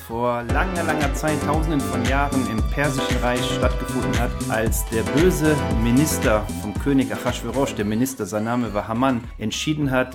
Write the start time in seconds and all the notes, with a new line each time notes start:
0.49 G1 C4 D4 F4 G4 A4 F5 D6, kick, closed hi-hat, maracas
0.64 maracas
0.76 G2, open hi-hat, high bongo, maracas
0.89 C4 D4 F4 G4 A4, muted fingered electric bass stroke, closed hi-hat, high conga, maracas
1.02 G1, kick, clap, closed hi-hat, maracas
1.15 high bongo, maracas
1.28 G2 C4 D4 F4 G4 A4, open hi-hat, maracas
1.41 G2 C4 D4 F4 G4 A4, closed hi-hat, low conga, maracas
1.54 G1, kick, closed hi-hat, maracas
1.67 maracas
1.80 G2, open hi-hat, high conga, maracas
1.93 G2 C4 D4 F4 G4 A4, closed hi-hat, maracas
2.06 G1, kick, clap, closed hi-hat, maracas
2.20 maracas
2.32 G2, open hi-hat, high conga, maracas
2.46 closed hi-hat, maracas
2.57 C2 B4 E5, kick, closed hi-hat, maracas
2.72 maracas
2.84 C3, open hi-hat, high bongo, maracas
2.97 C4 D4 E4 G4 B4, muted fingered electric bass stroke, closed hi-hat, high conga, maracas
3.10 C2, kick, clap, closed hi-hat, maracas
3.23 high bongo, maracas
3.36 C3 C4 D4 E4 G4 B4, clap, open hi-hat, maracas
3.50 C3 C4 D4 E4 G4 B4, closed hi-hat, low conga, maracas
3.62 C2, kick, closed hi-hat, maracas
3.76 maracas
3.88 C3, open hi-hat, high conga, maracas
4.02 C3 C4 D4 E4 G4 B4, closed hi-hat, maracas
4.15 C2, kick, clap, closed hi-hat, maracas
4.28 maracas
4.40 C3, open hi-hat, high conga, maracas
4.54 closed hi-hat, maracas
4.66 F1 A4 E5 G5 B5, kick, closed hi-hat, maracas
4.80 maracas
4.92 F2, open hi-hat, high bongo, maracas
5.06 A3 C4 E4 G4 B4, muted fingered electric bass stroke, closed hi-hat, high conga, maracas
5.19 F1, kick, clap, closed hi-hat, maracas
5.32 high bongo, maracas
5.45 F2 A3 C4 E4 G4 B4, open hi-hat, maracas
5.58 F2 A3 C4 E4 G4 B4, closed hi-hat, low conga, maracas
5.71 F1, kick, closed hi-hat, maracas
5.85 maracas
5.97 F2, open hi-hat, high conga, maracas
6.11 F2 A3 C4 E4 G4 B4, closed hi-hat, maracas
6.23 F1, kick, clap, closed hi-hat, maracas
6.38 maracas
6.48 F2, open hi-hat, high conga, maracas
6.62 closed hi-hat, maracas
6.75 A1 B4, kick, closed hi-hat, maracas
6.89 cross-stick, maracas
7.01 A2, open hi-hat, high bongo, maracas
7.15 A3 C4 E4 G4 B4, muted fingered electric bass stroke, closed hi-hat, high conga, maracas
7.28 A1, kick, clap, closed hi-hat, maracas
7.41 high bongo, maracas
7.54 A2 A3 C4 E4 G4 B4, clap, open hi-hat, maracas
7.67 A2 A3 C4 E4 G4 B4, closed hi-hat, low conga, maracas
7.80 A1, kick, closed hi-hat, maracas
7.94 maracas
8.06 A2 A3 C4 E4 G4 B4, open hi-hat, high conga, maracas
8.19 A2 A3 C4 E4 G4 B4, closed hi-hat, maracas
8.32 kick, clap, closed hi-hat
8.47 maracas
8.58 A2, cross-stick, open hi-hat, high conga, maracas
8.72 closed hi-hat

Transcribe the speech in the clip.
vor langer, langer Zeit, tausenden von Jahren im Persischen Reich stattgefunden hat, als der böse Minister vom König Achashverosh, der Minister, sein Name war Haman, entschieden hat,